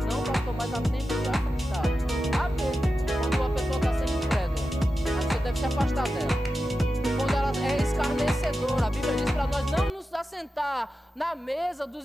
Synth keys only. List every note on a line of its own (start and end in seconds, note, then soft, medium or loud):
0.00 1.07 B3 medium
0.00 1.07 D#4 medium
0.00 1.08 F#4 medium
0.00 1.08 A#4 loud
1.09 1.58 B3 medium
1.09 1.58 D#4 medium
1.09 1.58 F#4 medium
1.09 1.58 A#4 medium
1.83 3.06 B3 medium
1.83 3.05 E4 medium
1.83 3.06 G#4 medium
1.83 3.06 D#5 loud
3.07 3.80 E4 medium
3.07 3.80 G#4 medium
3.07 3.80 B4 medium
3.07 3.81 D#5 medium
3.81 5.03 E4 medium
3.81 5.04 G#4 medium
3.81 5.04 B4 medium
3.81 5.05 D#5 loud
5.05 5.78 E4 medium
5.05 5.78 G#4 medium
5.05 5.79 B4 medium
5.05 5.79 D#5 medium
5.80 7.02 B3 medium
5.80 7.02 D#4 medium
5.80 7.03 F#4 medium
5.80 7.03 B4 loud
7.04 7.76 B3 medium
7.04 7.77 D#4 medium
7.04 7.77 F#4 medium
7.04 7.77 A#4 loud
7.78 9.00 B3 medium
7.78 9.01 D#4 medium
7.78 9.01 F#4 medium
7.78 9.01 B4 loud
9.03 9.51 B3 medium
9.03 9.51 D#4 medium
9.03 9.52 F#4 medium
9.03 9.52 B4 loud
9.76 9.90 E4 medium
9.76 9.90 G#4 medium
9.76 9.90 B4 medium
9.76 9.90 D#5 loud